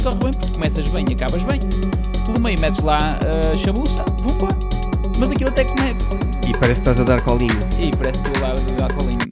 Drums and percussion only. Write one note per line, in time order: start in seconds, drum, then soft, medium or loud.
0.11 closed hi-hat medium
0.21 kick loud
0.21 closed hi-hat medium
0.33 closed hi-hat medium
0.43 open hi-hat loud
0.54 closed hi-hat medium
0.64 kick loud
0.64 closed hi-hat medium
0.75 closed hi-hat medium
0.86 open hi-hat medium
0.97 closed hi-hat medium
1.07 kick loud
1.07 closed hi-hat medium
1.18 closed hi-hat medium
1.28 open hi-hat loud
1.40 closed hi-hat medium
1.50 kick loud
1.50 closed hi-hat medium
1.61 closed hi-hat medium
1.71 open hi-hat medium
1.83 closed hi-hat medium
1.93 kick loud
1.93 closed hi-hat medium
2.04 closed hi-hat medium
2.14 open hi-hat loud
2.25 closed hi-hat medium
2.36 kick loud
2.36 closed hi-hat medium
2.47 closed hi-hat medium
2.57 open hi-hat loud
2.68 closed hi-hat medium
2.78 kick loud
2.78 closed hi-hat medium
2.90 closed hi-hat medium
3.00 open hi-hat loud
3.11 closed hi-hat medium
3.21 kick loud
3.21 closed hi-hat medium
3.33 closed hi-hat medium
3.43 open hi-hat medium
3.54 closed hi-hat medium
3.64 kick loud
3.64 closed hi-hat medium
3.75 closed hi-hat medium
3.86 open hi-hat loud
3.97 closed hi-hat soft
4.07 kick loud
4.07 closed hi-hat medium
4.18 closed hi-hat medium
4.28 open hi-hat loud
4.40 closed hi-hat medium
4.50 kick loud
4.50 closed hi-hat medium
4.61 closed hi-hat medium
4.71 open hi-hat loud
4.83 closed hi-hat medium
4.93 kick loud
4.93 closed hi-hat medium
5.04 closed hi-hat medium
5.14 open hi-hat medium
5.25 closed hi-hat medium
5.36 kick loud
5.36 closed hi-hat medium
5.47 cross-stick medium
5.47 closed hi-hat medium
5.57 open hi-hat loud
5.68 closed hi-hat soft
5.78 kick loud
5.78 clap loud
5.78 closed hi-hat medium
5.90 closed hi-hat soft
6.00 open hi-hat medium
6.11 closed hi-hat soft
6.21 kick loud
6.21 closed hi-hat medium
6.33 closed hi-hat medium
6.43 open hi-hat loud
6.54 cross-stick medium
6.54 closed hi-hat medium
6.64 kick loud
6.64 clap loud
6.64 closed hi-hat medium
6.75 closed hi-hat soft
6.86 open hi-hat medium
6.97 closed hi-hat soft
7.07 kick loud
7.07 closed hi-hat medium
7.18 cross-stick medium
7.18 closed hi-hat medium
7.28 open hi-hat loud
7.40 closed hi-hat soft
7.50 kick loud
7.50 clap loud
7.50 closed hi-hat medium
7.61 closed hi-hat medium
7.71 open hi-hat medium
7.83 closed hi-hat medium
7.93 kick loud
7.93 closed hi-hat medium
8.04 cross-stick medium
8.04 closed hi-hat soft
8.14 open hi-hat loud
8.25 cross-stick medium
8.25 clap soft
8.25 closed hi-hat soft
8.36 kick loud
8.36 clap loud
8.36 closed hi-hat medium
8.47 closed hi-hat soft
8.57 open hi-hat medium
8.68 closed hi-hat soft
8.78 kick loud
8.78 closed hi-hat medium
8.90 cross-stick medium
8.90 closed hi-hat medium
9.00 open hi-hat loud
9.11 closed hi-hat medium
9.21 kick loud
9.21 clap loud
9.21 closed hi-hat medium